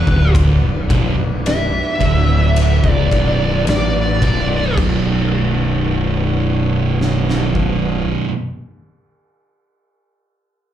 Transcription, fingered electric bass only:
0, 0, Header, 1, 2, 480
1, 0, Start_track
1, 0, Key_signature, 2, "minor"
1, 0, Tempo, 1109057
1, 149, Time_signature, 4, 2, 24, 8
1, 4647, End_track
2, 0, Start_track
2, 0, Title_t, "Fingered electric bass"
2, 0, Program_c, 0, 33
2, 30, Note_on_c, 0, 26, 97
2, 252, Note_off_c, 0, 26, 0
2, 268, Note_on_c, 0, 23, 85
2, 380, Note_off_c, 0, 23, 0
2, 389, Note_on_c, 0, 23, 99
2, 500, Note_off_c, 0, 23, 0
2, 508, Note_on_c, 0, 23, 75
2, 731, Note_off_c, 0, 23, 0
2, 868, Note_on_c, 0, 26, 81
2, 1210, Note_off_c, 0, 26, 0
2, 1230, Note_on_c, 0, 25, 97
2, 1340, Note_off_c, 0, 25, 0
2, 1348, Note_on_c, 0, 23, 95
2, 1570, Note_off_c, 0, 23, 0
2, 1583, Note_on_c, 0, 33, 96
2, 1808, Note_off_c, 0, 33, 0
2, 1826, Note_on_c, 0, 23, 94
2, 2050, Note_off_c, 0, 23, 0
2, 2068, Note_on_c, 0, 23, 90
2, 3469, Note_off_c, 0, 23, 0
2, 4647, End_track
0, 0, End_of_file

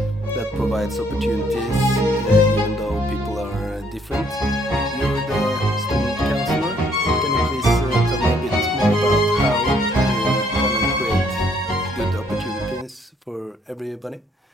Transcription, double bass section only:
0, 0, Header, 1, 2, 480
1, 0, Start_track
1, 0, Key_signature, -5, "major"
1, 0, Tempo, 583658
1, 448, Time_signature, 2, 2, 24, 8
1, 1886, Tempo, 601202
1, 4766, Tempo, 578592
1, 9086, Tempo, 597015
1, 10457, End_track
2, 0, Start_track
2, 0, Title_t, "Double bass section"
2, 0, Program_c, 0, 48
2, 0, Note_on_c, 0, 32, 70
2, 346, Note_off_c, 0, 32, 0
2, 447, Note_on_c, 0, 37, 76
2, 824, Note_off_c, 0, 37, 0
2, 925, Note_on_c, 0, 37, 82
2, 1304, Note_off_c, 0, 37, 0
2, 1408, Note_on_c, 0, 36, 101
2, 1787, Note_off_c, 0, 36, 0
2, 1889, Note_on_c, 0, 32, 102
2, 2269, Note_off_c, 0, 32, 0
2, 2364, Note_on_c, 0, 37, 82
2, 2755, Note_off_c, 0, 37, 0
2, 2859, Note_on_c, 0, 32, 65
2, 3245, Note_off_c, 0, 32, 0
2, 3343, Note_on_c, 0, 37, 97
2, 3407, Note_off_c, 0, 37, 0
2, 3581, Note_on_c, 0, 37, 85
2, 3645, Note_off_c, 0, 37, 0
2, 3815, Note_on_c, 0, 37, 94
2, 3879, Note_off_c, 0, 37, 0
2, 4055, Note_on_c, 0, 37, 86
2, 4119, Note_off_c, 0, 37, 0
2, 4297, Note_on_c, 0, 32, 95
2, 4361, Note_off_c, 0, 32, 0
2, 4536, Note_on_c, 0, 32, 83
2, 4600, Note_off_c, 0, 32, 0
2, 4769, Note_on_c, 0, 37, 98
2, 4835, Note_off_c, 0, 37, 0
2, 5015, Note_on_c, 0, 37, 95
2, 5082, Note_off_c, 0, 37, 0
2, 5253, Note_on_c, 0, 39, 104
2, 5319, Note_off_c, 0, 39, 0
2, 5494, Note_on_c, 0, 39, 89
2, 5561, Note_off_c, 0, 39, 0
2, 5731, Note_on_c, 0, 39, 106
2, 5798, Note_off_c, 0, 39, 0
2, 5977, Note_on_c, 0, 39, 97
2, 6044, Note_off_c, 0, 39, 0
2, 6216, Note_on_c, 0, 34, 116
2, 6283, Note_off_c, 0, 34, 0
2, 6467, Note_on_c, 0, 34, 98
2, 6533, Note_off_c, 0, 34, 0
2, 6703, Note_on_c, 0, 39, 106
2, 6769, Note_off_c, 0, 39, 0
2, 6938, Note_on_c, 0, 39, 105
2, 7004, Note_off_c, 0, 39, 0
2, 7179, Note_on_c, 0, 32, 111
2, 7245, Note_off_c, 0, 32, 0
2, 7423, Note_on_c, 0, 32, 94
2, 7489, Note_off_c, 0, 32, 0
2, 7651, Note_on_c, 0, 37, 100
2, 7717, Note_off_c, 0, 37, 0
2, 7891, Note_on_c, 0, 37, 106
2, 7957, Note_off_c, 0, 37, 0
2, 8130, Note_on_c, 0, 36, 109
2, 8196, Note_off_c, 0, 36, 0
2, 8373, Note_on_c, 0, 36, 93
2, 8439, Note_off_c, 0, 36, 0
2, 8606, Note_on_c, 0, 37, 99
2, 8673, Note_off_c, 0, 37, 0
2, 8845, Note_on_c, 0, 37, 94
2, 8912, Note_off_c, 0, 37, 0
2, 9082, Note_on_c, 0, 30, 97
2, 9146, Note_off_c, 0, 30, 0
2, 9319, Note_on_c, 0, 30, 85
2, 9383, Note_off_c, 0, 30, 0
2, 9559, Note_on_c, 0, 30, 83
2, 9624, Note_off_c, 0, 30, 0
2, 9792, Note_on_c, 0, 30, 83
2, 9856, Note_off_c, 0, 30, 0
2, 10037, Note_on_c, 0, 32, 87
2, 10101, Note_off_c, 0, 32, 0
2, 10284, Note_on_c, 0, 32, 74
2, 10348, Note_off_c, 0, 32, 0
2, 10457, End_track
0, 0, End_of_file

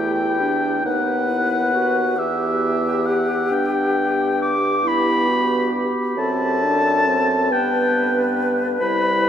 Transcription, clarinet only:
0, 0, Header, 1, 2, 480
1, 0, Start_track
1, 0, Tempo, 891530
1, 453, Time_signature, 6, 3, 24, 8
1, 3809, Tempo, 865801
1, 5033, End_track
2, 0, Start_track
2, 0, Title_t, "Clarinet"
2, 0, Program_c, 0, 71
2, 0, Note_on_c, 0, 64, 60
2, 214, Note_off_c, 0, 64, 0
2, 217, Note_on_c, 0, 62, 69
2, 451, Note_off_c, 0, 62, 0
2, 457, Note_on_c, 0, 63, 61
2, 692, Note_on_c, 0, 64, 67
2, 700, Note_off_c, 0, 63, 0
2, 930, Note_off_c, 0, 64, 0
2, 933, Note_on_c, 0, 66, 71
2, 1171, Note_on_c, 0, 67, 66
2, 1179, Note_off_c, 0, 66, 0
2, 1888, Note_on_c, 0, 62, 64
2, 1896, Note_off_c, 0, 67, 0
2, 2462, Note_off_c, 0, 62, 0
2, 2606, Note_on_c, 0, 64, 73
2, 2844, Note_on_c, 0, 66, 67
2, 2852, Note_off_c, 0, 64, 0
2, 3086, Note_on_c, 0, 67, 83
2, 3094, Note_off_c, 0, 66, 0
2, 3335, Note_on_c, 0, 69, 66
2, 3343, Note_off_c, 0, 67, 0
2, 4060, Note_on_c, 0, 71, 83
2, 4068, Note_off_c, 0, 69, 0
2, 4769, Note_off_c, 0, 71, 0
2, 4772, Note_on_c, 0, 64, 67
2, 5033, Note_off_c, 0, 64, 0
2, 5033, End_track
0, 0, End_of_file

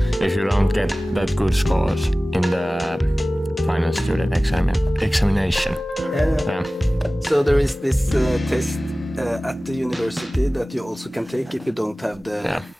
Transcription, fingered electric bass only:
0, 0, Header, 1, 3, 480
1, 0, Start_track
1, 0, Tempo, 765306
1, 1032, Time_signature, 4, 2, 24, 8
1, 2480, Tempo, 808625
1, 3920, Tempo, 865801
1, 4880, Tempo, 892857
1, 7364, End_track
2, 0, Start_track
2, 0, Title_t, "Fingered electric bass"
2, 0, Program_c, 0, 33
2, 0, Note_on_c, 0, 33, 74
2, 73, Note_off_c, 0, 33, 0
2, 325, Note_on_c, 0, 31, 77
2, 564, Note_off_c, 0, 31, 0
2, 564, Note_on_c, 0, 28, 81
2, 776, Note_off_c, 0, 28, 0
2, 807, Note_on_c, 0, 30, 80
2, 1017, Note_off_c, 0, 30, 0
2, 1043, Note_on_c, 0, 39, 91
2, 1490, Note_off_c, 0, 39, 0
2, 1890, Note_on_c, 0, 38, 70
2, 2214, Note_off_c, 0, 38, 0
2, 2250, Note_on_c, 0, 39, 78
2, 2465, Note_off_c, 0, 39, 0
2, 2495, Note_on_c, 0, 35, 83
2, 2933, Note_off_c, 0, 35, 0
2, 2958, Note_on_c, 0, 38, 84
2, 3409, Note_off_c, 0, 38, 0
2, 3815, Note_on_c, 0, 36, 65
2, 3915, Note_off_c, 0, 36, 0
2, 4163, Note_on_c, 0, 33, 65
2, 4375, Note_off_c, 0, 33, 0
2, 4531, Note_on_c, 0, 35, 67
2, 4629, Note_off_c, 0, 35, 0
2, 4778, Note_on_c, 0, 36, 64
2, 4876, Note_off_c, 0, 36, 0
2, 4886, Note_on_c, 0, 38, 77
2, 6884, Note_off_c, 0, 38, 0
2, 7364, End_track
3, 0, Start_track
3, 0, Title_t, "Muted fingered electric bass strokes"
3, 222, Note_on_c, 9, 29, 40
3, 285, Note_off_c, 9, 29, 0
3, 1766, Note_on_c, 9, 29, 38
3, 1829, Note_off_c, 9, 29, 0
3, 3687, Note_on_c, 9, 29, 36
3, 3746, Note_off_c, 9, 29, 0
3, 4059, Note_on_c, 9, 29, 37
3, 4114, Note_off_c, 9, 29, 0
3, 4403, Note_on_c, 9, 29, 36
3, 4458, Note_off_c, 9, 29, 0
3, 7364, End_track
0, 0, End_of_file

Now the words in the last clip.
if you don't get that good scores in the final student examin examination. Yeah. Yeah. So there is this uh, test uh, at the university that you also can take if you don't have the Yeah.